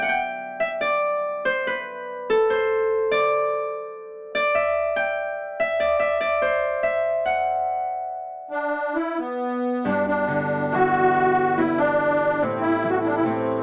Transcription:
Already playing: B3 D5 E5
0.02 F#5
0.09 G5
0.60 E5
0.81 D5
1.45 C5
1.67 B4
2.30 A4
2.50 C5
3.11 D5
4.35 D5
4.55 E5
4.96 G5
5.60 E5
5.80 D5
6.00 E5
6.21 D5
6.42 C5
6.83 E5
7.25 F#5
8.51 D4
8.95 E4
9.18 B3
9.83 G2 B2 G3 D4 E4
10.07 D4
10.27 D3
10.73 E3 F#4
11.57 B3 E4
11.78 D4
12.40 A2 C3 A3 C4 G4
12.61 E4
12.84 E3
12.90 F#4
12.99 E4
13.06 D4
13.15 E4
13.23 A2 C4

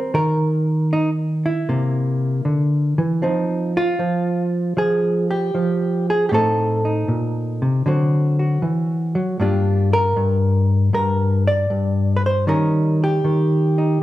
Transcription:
Already playing: D#3 G3 C4 A#4
0.14 D#3 A#4
0.93 D#4
1.46 E4
1.69 C3 A#3
2.45 D3
2.98 E3
3.22 F3 C4 D#4
3.77 F4
3.99 F3
4.77 F3 G#4
5.31 G4
5.55 F3
6.10 G#4
6.29 A2 A3 C4 G4
6.34 D#4 A4
6.85 D#4
7.08 A#2
7.62 C3
7.86 D3 F#3 C4 F#4
8.39 F#4
8.62 E3
9.15 F#3
9.40 G2 A#3 D4 F4 G4
9.93 A#4
10.16 G2
10.93 G2 A#4
11.47 D5
11.70 G2
12.16 B4
12.26 C5
12.47 D#3 G3 C#4 D#4 A#4
13.04 G4
13.24 D#3
13.78 D#4

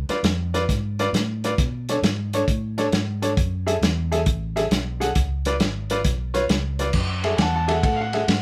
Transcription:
0.09 F4 B4 D5, snare, closed hi-hat
0.23 F2, snare, closed hi-hat
0.54 F4 B4 D5, snare, closed hi-hat
0.69 G#2, kick, snare, closed hi-hat
0.99 F4 B4 D5, snare, closed hi-hat
1.13 A2, snare, closed hi-hat
1.44 F4 B4 D5, snare, closed hi-hat
1.58 B2, kick, snare, closed hi-hat
1.89 D4 A4 C#5, snare, closed hi-hat
2.02 G#2, snare, closed hi-hat
2.33 D4 A4 C#5, snare, closed hi-hat
2.48 A2, kick, closed hi-hat
2.78 D4 A4 C#5, snare, closed hi-hat
2.92 G#2, snare, closed hi-hat
3.22 D4 A4 C#5, snare, closed hi-hat
3.37 F#2, kick, closed hi-hat
3.66 G#4 A4 E5, snare, closed hi-hat
3.82 E2, snare, closed hi-hat
4.12 G#4 A4 E5, snare, closed hi-hat
4.26 A1, kick, closed hi-hat
4.56 G#4 A4 E5, snare, closed hi-hat
4.71 B1, snare, closed hi-hat
5.00 G#4 A4 F#5, snare, closed hi-hat
5.15 C#2, kick, snare, closed hi-hat
5.45 F4 B4 D5, snare, closed hi-hat
5.60 G#1, snare, closed hi-hat
5.90 F4 B4 D5, snare, closed hi-hat
6.05 B1, kick, snare, closed hi-hat
6.34 F4 B4 C#5, snare, closed hi-hat
6.49 C#2, snare, closed hi-hat
6.79 F4 B4 D5, snare, closed hi-hat
6.93 F#2, kick, snare, crash
7.24 G#4 A4 E5, snare, ride
7.37 E2 G#5, snare, ride
7.41 F#5 A5
7.56 F#5 A5
7.68 G#4 A4 E5 F#5, snare, ride
7.83 A2 A4 F#5, kick, ride
7.96 F5
8.01 F#5
8.13 G#4 A4 E5, snare, ride
8.28 G#2, snare, ride

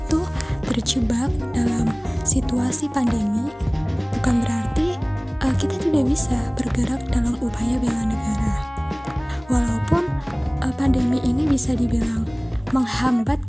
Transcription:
Already playing: D#4 C5 F5
0.00 C#4 G4
0.09 D#2, kick, closed hi-hat
0.23 closed hi-hat
0.35 C#4 G4 C5 G5, kick, closed hi-hat
0.49 C#2, kick, closed hi-hat
0.63 snare
0.76 closed hi-hat
0.87 C#4 G4 C5 F5, muted fingered electric bass stroke, snare, open hi-hat
1.02 A#1, kick, snare, closed hi-hat
1.14 closed hi-hat
1.27 D#2, snare
1.39 C#4 G4 A#4 C5 F5, closed hi-hat
1.53 D#2 G4, snare, closed hi-hat
1.66 F#4, snare
1.79 D#3 G4, kick, closed hi-hat
1.91 snare, open hi-hat
2.04 E2 C#4 D#4 G4 C5 F5, kick, closed hi-hat
2.16 D#2 D#4, kick, closed hi-hat
2.31 closed hi-hat
2.42 C#4 G4 C5 F5, kick, closed hi-hat
2.56 G2 D#4, closed hi-hat
2.70 snare
2.82 C#4
2.94 muted fingered electric bass stroke, closed hi-hat
3.08 D#2 C#4 D#4 G4 C5 F5, kick, snare, closed hi-hat
3.19 A#3, closed hi-hat
3.36 G2
3.47 C#4 G4 C5 F5, closed hi-hat
3.61 D#2, kick, snare, closed hi-hat
3.72 D#3 A#3, snare
3.86 D#2 C#4 G4 C5 F5, snare
3.98 C4, snare
4.12 A1 C#4 G4 C5 F5, snare
4.24 G#1, kick, crash
4.50 closed hi-hat
4.64 A#1
4.76 snare, closed hi-hat
4.90 C4 F#4 A#4 F5
5.00 G#1 D#4, kick, snare, closed hi-hat
5.15 C4 F#4 A#4 F5, snare
5.26 D#4, closed hi-hat
5.42 kick, snare
5.54 F#2, kick, closed hi-hat
5.79 snare, closed hi-hat
5.93 G#2
6.04 C4, snare, open hi-hat
6.19 A1 C4 F#4 A#4 F5
6.31 G#1 C4 F#4 A#4 F5, kick, closed hi-hat
6.57 closed hi-hat
6.71 C2, kick
6.83 snare, closed hi-hat
6.97 C4 F#4 A#4 F5
7.09 A#1 A#3, kick, closed hi-hat
7.22 C4 F#4 A#4 F5, snare
7.35 G#3, closed hi-hat
7.48 G#1, snare
7.60 C4 F#4 A#4 F5, closed hi-hat
7.74 kick, snare
7.87 C4, snare, closed hi-hat
8.01 A#1
8.12 D#2 C4 C#4 F#4 A#4 F5, open hi-hat
8.26 D2
8.38 C#2, kick, closed hi-hat
8.65 closed hi-hat
8.77 D#2
8.90 snare, closed hi-hat
9.04 D#4 G#4 B4 F5
9.16 C#2 D#4, kick, snare, open hi-hat
9.30 D#4 G#4 B4 F5, snare
9.37 F4
9.42 D#4, closed hi-hat
9.56 kick, snare
9.68 G#2, kick, closed hi-hat
9.83 snare
9.95 snare, closed hi-hat
10.07 C#3
10.21 C#4, snare, open hi-hat
10.32 D2 B3 D#4 G#4 B4 F5
10.45 C#2 D#4 G#4 B4 F5, kick, closed hi-hat
10.72 closed hi-hat
10.86 F2, kick
10.98 snare, closed hi-hat
11.11 D#4 G#4 B4 F5
11.24 D#2, kick, open hi-hat
11.37 D#4 G#4 B4 F5, snare
11.49 muted fingered electric bass stroke, kick, closed hi-hat
11.63 C#2, snare
11.75 D#4 G#4 B4 F5, closed hi-hat
11.89 kick
12.01 snare, closed hi-hat
12.16 D#2
12.26 A#1 D#4 G#4 B4 F5, open hi-hat
12.41 A1
12.53 G#1, kick, closed hi-hat
12.79 G#4, closed hi-hat
12.93 A#1
13.05 F#4, snare, closed hi-hat
13.19 C4 F#4 A#4 F5

